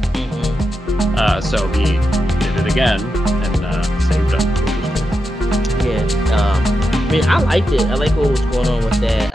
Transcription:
Already playing: analog synth bass F1, synth drone F3 C4 G4, synth pluck G#3
0.03 mid tom, darbuka ka, shaker
0.14 synth pluck C4, snare, darbuka tek, shaker
0.31 synth pluck D#3, darbuka ka, shaker
0.43 analog synth bass F1, synth pluck D#3, darbuka dum, shaker
0.59 synth pluck G#3, kick, darbuka tek, shaker
0.72 shaker
0.88 analog synth bass F1, synth pluck F4, shaker
0.99 synth pluck G#3, darbuka tek, shaker
1.17 darbuka tek, darbuka dum, shaker
1.28 analog synth bass F1, synth pluck D#3, kick, mid tom, shaker
1.44 synth pluck D#3, darbuka ka, darbuka tek, shaker
1.57 shaker
1.73 analog synth bass C2, darbuka tek, shaker
1.84 synth pluck D#3, shaker
2.02 darbuka dum, shaker
2.12 analog synth bass F1, synth pluck G#3, shaker
2.29 mid tom, darbuka ka, shaker
2.41 synth pluck C4, snare, darbuka ka, darbuka dum, shaker
2.58 synth pluck D#3, mid tom, darbuka dum, shaker
2.69 analog synth bass F1, synth pluck D#3, darbuka tek, shaker
2.86 synth pluck G#3, kick, darbuka ka, shaker
2.98 shaker
3.14 analog synth bass F1, synth pluck F4, darbuka ka, darbuka tek, shaker
3.25 synth pluck G#3, shaker
3.44 shaker
3.54 analog synth bass F1, synth pluck D#3, synth drone A#3, kick, mid tom, shaker
3.71 synth pluck D#3, darbuka ka, shaker
3.83 shaker
3.99 analog synth bass C2, shaker
4.11 synth pluck D#3, shaker
4.28 darbuka dum, shaker
4.39 analog synth bass F1, synth pluck G#3, shaker
4.56 mid tom, darbuka ka, shaker
4.67 synth pluck C4, snare, darbuka tek, shaker
4.84 synth pluck D#3, darbuka ka, shaker
4.95 analog synth bass F1, synth pluck D#3, darbuka dum, shaker
5.12 synth pluck G#3, kick, darbuka tek, shaker
5.24 shaker
5.40 analog synth bass F1, synth pluck F4, shaker
5.51 synth pluck G#3, darbuka tek, shaker
5.69 darbuka tek, darbuka dum, shaker
5.80 analog synth bass F1, synth pluck D#3, kick, mid tom, shaker
5.97 synth pluck D#3, darbuka ka, darbuka tek, shaker
6.09 shaker
6.25 analog synth bass C2, darbuka tek, shaker
6.37 synth pluck D#3, shaker
6.54 darbuka dum, shaker
6.65 analog synth bass F1, synth pluck G#3, shaker
6.82 mid tom, darbuka ka, shaker
6.93 synth pluck C4, snare, darbuka ka, darbuka dum, shaker
7.10 synth pluck D#3, mid tom, darbuka dum, shaker
7.22 analog synth bass F2, synth pluck D#3, darbuka tek, shaker
7.39 synth pluck G#3, kick, darbuka ka, shaker
7.51 shaker
7.67 analog synth bass F1, synth pluck F4, kick, darbuka ka, darbuka tek, shaker
7.78 synth pluck G#3, shaker
7.96 shaker
8.06 analog synth bass G#1, synth pluck D#3, synth drone G#3 D#4 A#4, kick, mid tom, shaker
8.23 synth pluck D#3, darbuka ka, shaker
8.36 shaker
8.52 analog synth bass D#1, shaker
8.63 synth pluck D#3, shaker
8.81 darbuka dum, shaker
8.91 analog synth bass G#1, synth pluck G#3, shaker
9.09 mid tom, darbuka ka, shaker
9.20 synth pluck C4, snare, darbuka tek, shaker

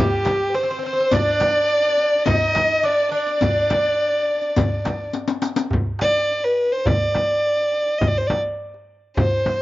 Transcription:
Already playing: bouzouki G3, violin section G4
0.00 violin G4
0.25 riq, darbuka tek, frame drum
0.54 bouzouki C4, violin section C5, violin C5, riq
0.63 bouzouki C4
0.71 bouzouki C4
0.79 bouzouki C4
0.83 bouzouki C4, violin section C5, violin C5
0.93 bouzouki C4
0.98 bouzouki C4, riq
1.11 bouzouki D4, violin section D5, violin D5, riq, darbuka dum, frame drum
1.40 riq, darbuka tek, frame drum
1.97 riq
2.12 darbuka ka
2.26 bouzouki D#4, violin section D#5, violin D#5, riq, darbuka dum, frame drum
2.41 riq
2.55 riq, darbuka tek, frame drum
2.83 bouzouki D4, violin D5, violin section D5, riq, darbuka ka
3.11 bouzouki D4, violin D5, violin section D5
3.27 riq
3.41 riq, darbuka dum, frame drum
3.70 riq, darbuka tek, frame drum
4.14 darbuka ka
4.42 riq, darbuka ka
4.56 riq, darbuka dum, frame drum
4.85 riq, darbuka tek, frame drum
5.13 riq, darbuka tek
5.28 riq, darbuka ka
5.42 riq, darbuka tek
5.56 riq, darbuka ka
5.71 darbuka dum, frame drum
5.99 violin D5, darbuka tek, frame drum
6.43 violin B4, darbuka ka
6.72 violin C5
6.86 violin D5, darbuka dum, frame drum
7.15 darbuka tek, frame drum
7.98 violin D#5, darbuka dum, frame drum
8.08 violin D5
8.18 violin C5
8.27 violin D5, darbuka tek, frame drum
8.74 darbuka ka
9.17 violin C5, frame drum, darbuka dum
9.46 darbuka tek, frame drum

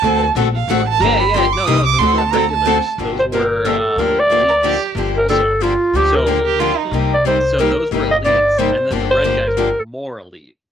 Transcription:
Already playing: violin A5
0.02 upright bass D2, steel-string acoustic guitar D3 A3 C4 F#4 A4
0.35 upright bass A#1, steel-string acoustic guitar D3 A3 C4 F#4 A4
0.55 violin F5
0.68 upright bass A1, steel-string acoustic guitar D3 A3 C4 F#4 A4, violin F#5
0.88 violin A5
1.00 upright bass G1, steel-string acoustic guitar D3 F3 A#3 D4 G4, violin A#5
1.20 violin B5
1.34 steel-string acoustic guitar D3 F3 A#3 D4 G4, violin C6
1.53 violin D6
1.65 upright bass C2, steel-string acoustic guitar C3 G3 A#3 D#4 G4, violin D#6
1.86 violin D6
1.99 upright bass D2, steel-string acoustic guitar D3 A3 C4, violin C6
2.03 steel-string acoustic guitar F#4 A4
2.18 violin A5
2.31 steel-string acoustic guitar D3 A3 C4 F#4 A4, violin A#5
2.52 violin A5
2.66 steel-string acoustic guitar D3 A3 C4 F#4 A4
2.98 upright bass G1, steel-string acoustic guitar D3 F3 A#3 D4 G4
3.19 clarinet C5
3.32 steel-string acoustic guitar D3 F3 A#3 D4 G4, clarinet A#4
3.65 steel-string acoustic guitar D3 F3 A#3 D4 G4, clarinet A4
3.96 upright bass D2, steel-string acoustic guitar D3 F3 A#3, clarinet A#4
4.00 steel-string acoustic guitar D4 G4
4.20 clarinet D5
4.30 steel-string acoustic guitar D3 F3 A#3 D4 G4
4.49 violin A#4
4.62 steel-string acoustic guitar D3 F3 A#3 D4 G4, violin G4
4.95 upright bass G1, steel-string acoustic guitar D3 F3 A#3 D4 G4
5.17 clarinet A#4
5.29 steel-string acoustic guitar D3 F3 A#3 D4 G4, clarinet A4
5.60 steel-string acoustic guitar D3 F3 A#3 D4 G4, clarinet F4
5.93 upright bass D2, steel-string acoustic guitar D3 F3 A#3 D4 G4, clarinet G4
6.16 clarinet A#4
6.26 steel-string acoustic guitar D3 F3 A#3 D4 G4
6.46 violin G4
6.60 steel-string acoustic guitar D3 F3 A#3 D4 G4, violin F4
6.78 violin D#4
6.91 upright bass C2, steel-string acoustic guitar C3 G3 A#3 D#4 G4
7.14 clarinet D5
7.25 steel-string acoustic guitar C3 G3 A#3 D#4 G4, clarinet C5
7.58 steel-string acoustic guitar C3 G3 A#3 D#4 G4, clarinet A#4
7.91 upright bass G1, steel-string acoustic guitar C3 G3 A#3 D#4 G4
8.11 clarinet D#5
8.24 steel-string acoustic guitar C3 G3 A#3 D#4 G4, clarinet D5
8.58 steel-string acoustic guitar C3 G3 A#3 D#4 G4, clarinet C5
8.90 upright bass G1, steel-string acoustic guitar D3 F3 A#3 D4 G4
9.11 clarinet C5
9.24 steel-string acoustic guitar D3 F3 A#3 D4 G4
9.47 clarinet A#4
9.57 steel-string acoustic guitar D3 F3 A#3 D4 G4
9.79 clarinet A4

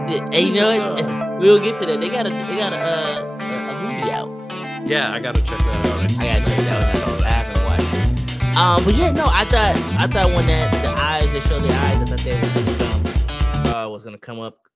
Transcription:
Already playing: analog synth pad D3 A3 C5 G5
0.12 overdriven electric guitar A3
0.61 overdriven electric guitar F#3
0.72 overdriven electric guitar C4
1.09 overdriven electric guitar D3
1.21 synth pluck E5
1.58 overdriven electric guitar D3
2.07 overdriven electric guitar G3
2.31 overdriven electric guitar C4
2.43 overdriven electric guitar G3
2.56 overdriven electric guitar F#3
2.67 overdriven electric guitar A3
2.81 synth pluck E5
2.92 synth pluck E5
3.05 overdriven electric guitar G3, synth pluck D5
3.16 synth pluck D5
3.41 overdriven electric guitar G3
3.89 overdriven electric guitar C3
4.02 overdriven electric guitar A3, synth pluck A4
4.13 synth pluck A4
4.38 swell
4.51 overdriven electric guitar F#3
4.63 overdriven electric guitar C4
5.35 kick, closed hi-hat
5.49 overdriven electric guitar E3
5.59 kick, closed hi-hat
5.73 upright bass E2, closed hi-hat
5.84 snare, closed hi-hat
5.98 overdriven electric guitar A3
6.09 upright bass B2, closed hi-hat
6.22 upright bass B1, overdriven electric guitar D4
6.33 overdriven electric guitar A3, kick, closed hi-hat
6.46 upright bass B2, overdriven electric guitar G3, snare
6.57 overdriven electric guitar B3, snare, open hi-hat
6.71 synth pluck E5, snare
6.82 upright bass D2, synth pluck E5, kick, closed hi-hat
6.94 upright bass E2, overdriven electric guitar A3, synth pluck D5, snare, open hi-hat
7.06 upright bass E2, synth pluck D5, snare
7.19 kick, closed hi-hat
7.30 overdriven electric guitar A3, kick, closed hi-hat
7.55 synth pluck D5, kick, closed hi-hat
7.68 upright bass E2
7.79 overdriven electric guitar D3, snare, open hi-hat
7.92 overdriven electric guitar B3, snare
8.04 upright bass B2, kick, closed hi-hat
8.17 upright bass B1, closed hi-hat
8.28 closed hi-hat
8.41 upright bass B2, overdriven electric guitar G3
8.53 overdriven electric guitar D4, closed hi-hat
8.77 upright bass D2, snare, closed hi-hat
8.90 upright bass E2, overdriven electric guitar E3, kick
9.01 upright bass E2, synth pluck E5, closed hi-hat
9.15 snare
9.26 kick, closed hi-hat
9.39 overdriven electric guitar E3
9.50 kick, closed hi-hat
9.63 upright bass E2, closed hi-hat
9.75 snare, closed hi-hat
9.88 overdriven electric guitar A3
9.99 upright bass B2, closed hi-hat
10.12 upright bass B1, overdriven electric guitar D4
10.24 overdriven electric guitar A3, kick, closed hi-hat
10.36 upright bass B2, overdriven electric guitar G3, snare
10.47 overdriven electric guitar B3, kick, closed hi-hat
10.62 synth pluck E5
10.72 upright bass D2, synth pluck E5, snare, closed hi-hat
10.85 upright bass E2, overdriven electric guitar A3, synth pluck D5
10.96 upright bass E2, synth pluck D5, closed hi-hat
11.21 overdriven electric guitar A3, kick, closed hi-hat
11.45 kick, closed hi-hat
11.59 upright bass E2
11.69 overdriven electric guitar D3, snare, open hi-hat
11.83 overdriven electric guitar B3, synth pluck A4, snare
11.94 upright bass B2, synth pluck A4, kick, closed hi-hat
12.06 upright bass B1, closed hi-hat
12.18 closed hi-hat
12.32 upright bass B2, overdriven electric guitar G3
12.43 overdriven electric guitar D4, snare, closed hi-hat
12.56 snare, closed hi-hat
12.67 upright bass D2, snare, closed hi-hat
12.80 upright bass E2, overdriven electric guitar E3, snare, closed hi-hat
12.92 upright bass E2, closed hi-hat
13.05 snare
13.16 kick, closed hi-hat
13.29 overdriven electric guitar D3
13.40 kick, closed hi-hat
13.54 upright bass D2, closed hi-hat
13.65 snare, closed hi-hat

